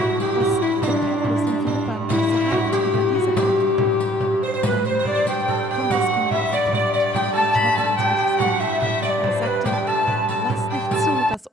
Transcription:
Already playing: G2 E4 F#4
0.00 F#4
0.20 G4, riq
0.40 F#4, frame drum
0.61 E4, frame drum
0.82 D4, riq, frame drum
0.91 E4
0.98 D4
1.06 E4
1.13 D4
1.22 E4, frame drum
1.29 D4
1.36 E4
1.42 D4
1.47 riq
1.52 E4
1.59 D4
1.67 D4, frame drum
1.88 frame drum
2.09 E4, riq, frame drum
2.31 E4
2.51 F#4, frame drum
2.71 G4, riq
2.94 frame drum
3.14 F#4 G4, frame drum
3.36 G4, riq, frame drum
3.78 frame drum
3.99 riq, frame drum
4.21 riq, frame drum
4.43 C5
4.47 C5
4.53 C5
4.62 G2 B4, riq, frame drum
4.67 B4
4.85 C5, riq
4.89 C5
4.99 C5
5.05 D5, frame drum
5.14 C5
5.27 G4 G5, riq, frame drum
5.48 A4, riq, frame drum
5.69 G4 G5
5.90 F#4 F#5, riq, frame drum
6.11 riq
6.31 E4 E5, frame drum
6.53 D5, riq, frame drum
6.73 D5, riq, frame drum
6.94 D5
7.13 G4 G5, riq, frame drum
7.33 A4 A5, riq
7.54 B5, frame drum
7.75 A4 A5, riq, frame drum
7.96 G4 G5, riq, frame drum
8.17 G4
8.38 F#4 F#5, riq, frame drum
8.42 F#5
8.59 E4 E5, riq, frame drum
8.80 E4 E5, riq, frame drum
9.02 D5 E5, riq, frame drum
9.10 D5
9.24 C5, frame drum
9.42 B4, riq, frame drum
9.47 B4
9.64 G2 G4 G5, riq, frame drum
9.73 A5
9.77 G5
9.87 A4 A5, riq
10.07 B4, frame drum
10.29 A4 A5, riq, frame drum
10.50 riq, frame drum
10.70 G4 G5
10.91 A4 A5, riq, frame drum
11.12 A5, riq

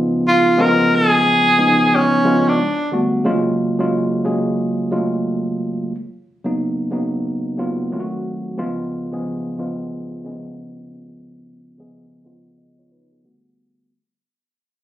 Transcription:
Already playing: C#3 F3 G#3 B3 D#4 F4 G#4
0.28 F4
0.57 C#3 F3 G#3 B3 F4 A#4
0.95 G#4
1.57 C#3 F3 G#3 B3 D#4
1.95 C#4
2.24 C#3 F3 G#3 B3 F4
2.48 D4
2.92 D3 G3 A3 B3 F#4
3.24 C#3 F#3 G#3 A#3 F4
3.79 C#3 F#3 G#3 A#3 F4
4.24 C#3 F#3 G#3 A#3 G#4
4.91 C#3 F#3 G#3 A3 F4
4.99 A#3
6.44 C#3 F#3 A#3 B3 D#4
6.91 C#3 F#3 A#3 B3 D#4
7.58 C#3 F#3 A#3 B3 F4
7.91 D#3 F#3 A3 C4 F4
8.00 F#4
8.57 C#3 F3 G#3 B3 F4
9.12 C#3 F3 G#3 B3 G#4
9.58 C#3 F3 G#3 B3 F4
10.24 C#3 F3 G#3 B3 C#4
11.78 C#3 F3 G#3 B3 G#4
12.24 C#3 F3 G#3 B3 F4
12.58 D#5
12.79 F4 C#5
12.92 D#4 B4
13.12 B3 G#4
13.24 D3 G3 A3 B3 F#4

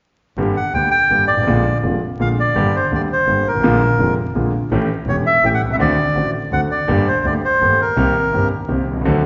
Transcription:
0.37 G1 G2 D3 G3 A#3 G4
0.57 F#5
0.74 D2 D3 G3 A#3 G4 G5
0.91 G5
1.10 G1 G2 D3 G3 A#3 G4
1.27 G#1 D5
1.33 G1
1.38 G#1
1.43 A1 A#1 D3
1.47 A#1 A#2 G#3 A#3 F4
1.82 F1 F2 D3 G#3 A#3 F4
2.19 A#1 A#2 D3 G#3 A#3 F4 F5
2.40 D5
2.55 G1 G2 D3 G3 A#3 G4
2.75 C5
2.91 D2 D3 G3 A#3 G4 D5
3.12 C5
3.27 G1 G2 D3 G3 A#3 G4
3.45 G#1 A#4
3.50 G1
3.55 G#1
3.60 A1 A#1 A#2 D3 G#3 F4
3.64 A#3
3.99 F1 F2 D3 G#3 A#3 F4
4.34 A#1 A#2 D3 G#3 A#3 F4
4.71 A1 A2 E3 A3 C#4 G4
5.06 E1 E2 E3 A3 C#4 G4 C#5
5.26 E5
5.43 A1 A2 E3 A3 C#4 G4 G5
5.54 F#5
5.60 C2
5.66 B1
5.70 C2 E5
5.75 C#2 D2
5.79 D2 D3 A3 C4 F#4 D5
6.15 A1 A2 D3 A3 C4 F#4
6.52 D2 D3 A3 C4 F#4 F#5
6.71 D5
6.88 G1 G2 D3 A3 A#3 G4
7.07 C5
7.25 D2 D3 A3 A#3 G4 D5
7.45 C5
7.60 G1 G2 D3 A3 A#3 G4
7.81 A#4
7.96 C2 C3 D#3 A#3 C4 G4
8.32 G1 G2 D#3 A#3 C4 G4
8.68 C2 C3 D#3 A#3 C4 G4
8.86 C2
8.91 B1
8.96 C2
9.01 C#2 D2
9.05 D2 D3 F#3 C4 D4 A4

